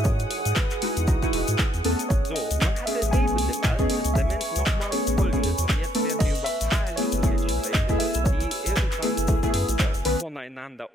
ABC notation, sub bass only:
X:1
M:4/4
L:1/16
Q:"Swing 16ths" 1/4=117
K:F#dor
V:1 name="Sub bass" clef=bass
G,,2 z G,, z3 E,, B,,, z E,,, G,, z E,, E,, z | A,,, z2 C,, z3 A,,,3 C,, z A,, E,, z C,,- | C,,2 z C,, z3 A,,, E,,, z E,, E,, z4 | F,,, z2 A,,, z3 F,,,3 B,,, z F,, E,, z B,,,- |
B,,,2 z A,,, z3 F,,, C,, z F,, A,,, z F,,, B,,, z |]